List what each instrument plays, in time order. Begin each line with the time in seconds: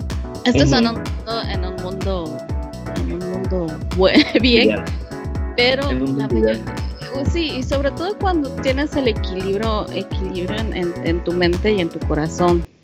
Already playing: fingered electric bass B1, violin section E5
0.00 kick, closed hi-hat
0.11 kick, clap, closed hi-hat
0.23 fingered electric bass B2, clav A3 B3 D4 F#4, muted clean electric guitar stroke
0.34 muted clean electric guitar stroke, open hi-hat, low conga
0.48 closed hi-hat, tambourine
0.58 fingered electric bass E2, clav G#3 B3 D4 E4, clean electric guitar D4 E4 G#4, kick, closed hi-hat
0.71 closed hi-hat, tambourine, high conga
0.82 fingered electric bass E2, open hi-hat
0.95 clav G#3 B3 D4 E4, clean electric guitar D4 E4 G#4, closed hi-hat, tambourine, low conga
1.06 kick, clap, closed hi-hat
1.19 closed hi-hat, tambourine, low conga
1.29 clav G#3 C#4 E4 F#4, clean electric guitar C#4 E4 F#4 G#4, muted fingered electric bass stroke, open hi-hat, high conga
1.43 fingered electric bass D2, kick, closed hi-hat
1.54 clav G#3 C#4 E4 F#4, kick, closed hi-hat
1.67 muted fingered electric bass stroke, tambourine
1.77 fingered electric bass A1, clav G#3 C#4 E4 F#4, muted clean electric guitar stroke, open hi-hat
1.91 fingered electric bass D2, closed hi-hat, tambourine
2.02 fingered electric bass A1, kick, clap, closed hi-hat
2.14 clav G#3 C#4 E4 F#4, muted clean electric guitar stroke
2.25 fingered electric bass B2, muted clean electric guitar stroke, open hi-hat
2.38 closed hi-hat, tambourine
2.49 fingered electric bass B1, clav A3 B3 D4 F#4, clean electric guitar B3 D4 A4, kick, closed hi-hat
2.62 closed hi-hat, tambourine, high conga
2.73 fingered electric bass B1, open hi-hat
2.86 clav A3 B3 D4 F#4, clean electric guitar B3 D4 E4, closed hi-hat, tambourine, low conga
2.97 kick, clap, closed hi-hat
3.10 closed hi-hat, tambourine, low conga
3.20 clav A3 B3 D4 F#4, muted clean electric guitar stroke, muted fingered electric bass stroke, open hi-hat, high conga
3.34 fingered electric bass B2, closed hi-hat, tambourine
3.44 fingered electric bass B1, clav A3 B3 D4 F#4, clean electric guitar B3 D4 A4, kick, closed hi-hat
3.57 muted fingered electric bass stroke, tambourine
3.68 fingered electric bass B1, clav A3 B3 D4 F#4, muted clean electric guitar stroke, open hi-hat
3.81 kick, closed hi-hat, tambourine
3.92 kick, clap, closed hi-hat
4.05 fingered electric bass B2, clav A3 B3 D4 F#4, muted clean electric guitar stroke
4.15 muted clean electric guitar stroke, open hi-hat, low conga
4.29 closed hi-hat, tambourine
4.39 fingered electric bass E2, clav G#3 B3 D4 E4, clean electric guitar D4 E4 G#4, kick, closed hi-hat
4.53 closed hi-hat, tambourine, high conga
4.63 fingered electric bass E2, open hi-hat
4.76 clav G#3 B3 D4 E4, clean electric guitar D4 E4 G#4, closed hi-hat, tambourine, low conga
4.87 kick, clap, closed hi-hat
5.01 closed hi-hat, tambourine, low conga
5.11 clav G#3 C#4 E4 F#4, clean electric guitar C#4 E4 F#4 G#4, muted fingered electric bass stroke, open hi-hat, high conga
5.24 fingered electric bass D2, kick, closed hi-hat, tambourine
5.35 clav G#3 C#4 E4 F#4, kick, closed hi-hat
5.48 muted fingered electric bass stroke, tambourine
5.58 fingered electric bass A1, clav G#3 C#4 E4 F#4, muted clean electric guitar stroke, open hi-hat
5.72 fingered electric bass D2, closed hi-hat, tambourine
5.82 fingered electric bass A1, kick, clap, closed hi-hat
5.95 clav G#3 C#4 E4 F#4, muted clean electric guitar stroke, tambourine
6.06 fingered electric bass B2, muted clean electric guitar stroke, open hi-hat
6.19 closed hi-hat, tambourine
6.30 fingered electric bass B1, clav A3 B3 D4 F#4, clean electric guitar B3 D4 A4, violin section C#5, kick, closed hi-hat
6.43 closed hi-hat, tambourine, high conga
6.53 fingered electric bass B1, open hi-hat
6.67 clav A3 B3 D4 F#4, clean electric guitar B3 D4 A4, closed hi-hat, tambourine, low conga
6.78 kick, clap, closed hi-hat
6.91 closed hi-hat, tambourine, low conga
7.01 clav A3 B3 D4 F#4, muted clean electric guitar stroke, muted fingered electric bass stroke, open hi-hat, high conga
7.15 fingered electric bass B2, closed hi-hat, tambourine
7.25 fingered electric bass B1, clav A3 B3 D4 F#4, clean electric guitar B3 D4 A4, kick, closed hi-hat
7.38 muted fingered electric bass stroke, tambourine
7.49 fingered electric bass B1, clav A3 B3 D4 F#4, muted clean electric guitar stroke, open hi-hat
7.62 kick, closed hi-hat, tambourine
7.73 kick, clap, closed hi-hat
7.86 fingered electric bass B2, clav A3 B3 D4 F#4, muted clean electric guitar stroke, tambourine
7.96 muted clean electric guitar stroke, open hi-hat, low conga
8.10 closed hi-hat, tambourine
8.20 fingered electric bass E2, clav G#3 B3 D4 E4, clean electric guitar D4 E4 G#4, kick, closed hi-hat
8.34 muted fingered electric bass stroke, closed hi-hat, tambourine, high conga
8.44 fingered electric bass E2, open hi-hat
8.57 clav G#3 B3 D4 E4, clean electric guitar D4 E4 G#4, closed hi-hat, tambourine, low conga
8.68 kick, clap, closed hi-hat
8.82 closed hi-hat, tambourine, low conga
8.92 clav G#3 C#4 E4 F#4, clean electric guitar C#4 E4 F#4 G#4, muted fingered electric bass stroke, open hi-hat, high conga
9.05 fingered electric bass D2, kick, closed hi-hat, tambourine
9.16 clav G#3 C#4 E4 F#4, kick, closed hi-hat, tambourine
9.29 muted fingered electric bass stroke, tambourine
9.40 fingered electric bass A1, clav G#3 C#4 E4 F#4, muted clean electric guitar stroke, open hi-hat
9.53 fingered electric bass D2, closed hi-hat, tambourine
9.63 fingered electric bass A1, kick, clap, closed hi-hat
9.76 clav G#3 C#4 E4 F#4, muted clean electric guitar stroke, tambourine
9.87 fingered electric bass B2, muted clean electric guitar stroke, open hi-hat
10.01 closed hi-hat, tambourine
10.11 fingered electric bass B1, clav A3 B3 D4 F#4, clean electric guitar B3 D4 A4, kick, closed hi-hat
10.24 muted fingered electric bass stroke, closed hi-hat, tambourine, high conga
10.35 fingered electric bass B1, open hi-hat
10.48 clav A3 B3 D4 F#4, clean electric guitar B3 D4 A4, closed hi-hat, tambourine, low conga
10.58 kick, clap, closed hi-hat
10.72 closed hi-hat, tambourine, low conga
10.82 clav A3 B3 D4 F#4, muted clean electric guitar stroke, muted fingered electric bass stroke, open hi-hat, high conga
10.96 fingered electric bass B2, closed hi-hat, tambourine
11.06 fingered electric bass B1, clav A3 B3 D4 F#4, clean electric guitar B3 D4 A4, kick, closed hi-hat
11.20 muted fingered electric bass stroke, tambourine
11.30 fingered electric bass B1, clav A3 B3 D4 F#4, muted clean electric guitar stroke, open hi-hat
11.43 kick, closed hi-hat, tambourine
11.54 kick, clap, closed hi-hat
11.67 fingered electric bass B2, clav A3 B3 D4 F#4, muted clean electric guitar stroke, tambourine
11.78 muted clean electric guitar stroke, open hi-hat, low conga
11.91 closed hi-hat, tambourine
12.01 fingered electric bass E2, clav G#3 B3 D4 E4, clean electric guitar D4 E4 G#4, kick, closed hi-hat
12.15 muted fingered electric bass stroke, closed hi-hat, tambourine, high conga
12.25 fingered electric bass E2, open hi-hat
12.38 clav G#3 B3 D4 E4, clean electric guitar D4 E4 G#4, closed hi-hat, tambourine, low conga
12.49 kick, clap, closed hi-hat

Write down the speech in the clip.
Esto es en un mundo, en un mundo, en un mundo bien, pero la mayoría, sí, y sobre todo cuando tienes el equilibrio, equilibrio en, en tu mente y en tu corazón,